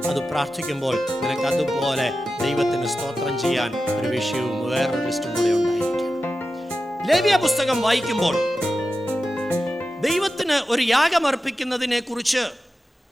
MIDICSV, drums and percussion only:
0, 0, Header, 1, 2, 480
1, 0, Start_track
1, 0, Tempo, 591716
1, 31, Time_signature, 4, 2, 24, 8
1, 8449, End_track
2, 0, Start_track
2, 0, Title_t, "Drums"
2, 22, Note_on_c, 9, 82, 65
2, 103, Note_off_c, 9, 82, 0
2, 502, Note_on_c, 9, 82, 65
2, 583, Note_off_c, 9, 82, 0
2, 636, Note_on_c, 9, 82, 21
2, 717, Note_off_c, 9, 82, 0
2, 874, Note_on_c, 9, 82, 49
2, 955, Note_off_c, 9, 82, 0
2, 1223, Note_on_c, 9, 82, 67
2, 1304, Note_off_c, 9, 82, 0
2, 1587, Note_on_c, 9, 82, 52
2, 1668, Note_off_c, 9, 82, 0
2, 1942, Note_on_c, 9, 82, 65
2, 2023, Note_off_c, 9, 82, 0
2, 2420, Note_on_c, 9, 82, 64
2, 2501, Note_off_c, 9, 82, 0
2, 2560, Note_on_c, 9, 82, 21
2, 2641, Note_off_c, 9, 82, 0
2, 2793, Note_on_c, 9, 82, 48
2, 2874, Note_off_c, 9, 82, 0
2, 3142, Note_on_c, 9, 82, 67
2, 3224, Note_off_c, 9, 82, 0
2, 3516, Note_on_c, 9, 82, 48
2, 3597, Note_off_c, 9, 82, 0
2, 3860, Note_on_c, 9, 82, 60
2, 3941, Note_off_c, 9, 82, 0
2, 4344, Note_on_c, 9, 82, 66
2, 4426, Note_off_c, 9, 82, 0
2, 4488, Note_on_c, 9, 82, 21
2, 4569, Note_off_c, 9, 82, 0
2, 4719, Note_on_c, 9, 82, 49
2, 4800, Note_off_c, 9, 82, 0
2, 5437, Note_on_c, 9, 82, 53
2, 5518, Note_off_c, 9, 82, 0
2, 5780, Note_on_c, 9, 82, 63
2, 5861, Note_off_c, 9, 82, 0
2, 6028, Note_on_c, 9, 82, 18
2, 6109, Note_off_c, 9, 82, 0
2, 6269, Note_on_c, 9, 82, 62
2, 6350, Note_off_c, 9, 82, 0
2, 6502, Note_on_c, 9, 82, 20
2, 6583, Note_off_c, 9, 82, 0
2, 6639, Note_on_c, 9, 82, 46
2, 6720, Note_off_c, 9, 82, 0
2, 6989, Note_on_c, 9, 82, 67
2, 7070, Note_off_c, 9, 82, 0
2, 7238, Note_on_c, 9, 82, 19
2, 7319, Note_off_c, 9, 82, 0
2, 7366, Note_on_c, 9, 82, 47
2, 7447, Note_off_c, 9, 82, 0
2, 7610, Note_on_c, 9, 82, 20
2, 7691, Note_off_c, 9, 82, 0
2, 7720, Note_on_c, 9, 82, 56
2, 7801, Note_off_c, 9, 82, 0
2, 8195, Note_on_c, 9, 82, 66
2, 8276, Note_off_c, 9, 82, 0
2, 8334, Note_on_c, 9, 82, 20
2, 8415, Note_off_c, 9, 82, 0
2, 8449, End_track
0, 0, End_of_file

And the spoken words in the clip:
അത് പ്രാർത്ഥിക്കുമ്പോൾ നിനക്ക് അതുപോലെ ദൈവത്തിന് സ്തോത്രം ചെയ്യാൻ ഒരു വിഷയവും വേറൊരു ലിസ്റ്റും കൂടെ ഉണ്ടായിരിക്കണം. ലേവ്യ പുസ്തകം വായിക്കുമ്പോൾ ദൈവത്തിന് ഒരു യാഗമർപ്പിക്കുന്നതിനെക്കുറിച്ച്